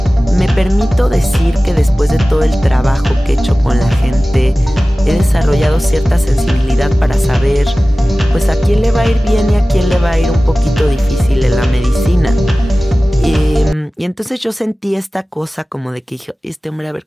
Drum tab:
RD |----------------|----------------|----------------|--x---x---x---x-|
HH |x-oxx-oxx-oxx-ox|x-oxx-oxx-oxx-ox|x-oxx-oxx-oxx-ox|x-oxx-oxx-oxx-ox|
TB |xx-x-x-xxx-xxx-x|xx-xxx-xxx-xxx-x|xx-xxx-xxx-xxx-x|xx-xxx-xxx-xxx-x|
CP |----x-------x---|----x-------x---|----x-------x---|----x-------x---|
T2 |-o-o------o-----|-o-o------o-----|-o-o------o-----|-o-o------o-----|
BD |o---o---o---o---|o---o---o---o---|o---o---o---o---|o---o---o---o---|

RD |--x---x---x---x-|--x---x---x---x-|--x---x---x---x-|--x---x---x---x-|
HH |x-oxx-oxx-oxx-ox|x-oxx-oxx-oxx-ox|x-oxx-oxx-oxx-ox|x-oxx-oxx-oxx-ox|
TB |xx-xxx-xxx-xxx-x|xx-xxx-xxx-xxx-x|xx-x-x-xxx-xxx-x|xx-xxx-xxx-xxx-x|
CP |----x-------x---|----x-------x---|----x-------x---|----x-------x---|
T2 |-o-o------o-----|-o-o------o-----|-o-o------o-----|-o-o------o-----|
BD |o---o---o---o---|o---o---o---o---|o---o---o---o---|o---o---o---o---|